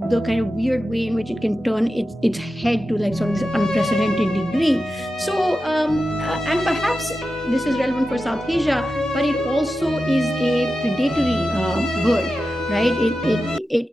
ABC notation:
X:1
M:6/8
L:1/16
Q:3/8=45
K:E
V:1 name="Violin"
z12 | c6 d6 | e6 B4 A B | c6 d6 |
e6 B4 d e |]
V:2 name="Grand piano"
[Ee]8- [Ee]2 z2 | z12 | z12 | z12 |
z12 |]
V:3 name="Grand piano"
E,, B,, E, G, B, G, B, G, B,, E, B,, E, | [E,,,E,,] B,, G, B, E B, F,, F, B, F, A B, | [G,,,G,,] G, B, E G E G E G, B, G, B, | C,, G,, C E G E D,, D, ^B, F G F |
[E,,,E,,] E, C E G E G E E, C E, C |]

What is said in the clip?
the kind of weird way in which it can turn its, its head to like sort of this unprecedented degree. So, um, uh, and perhaps this is relevant for South Asia, but it also is a predatory uh, bird, right? It it it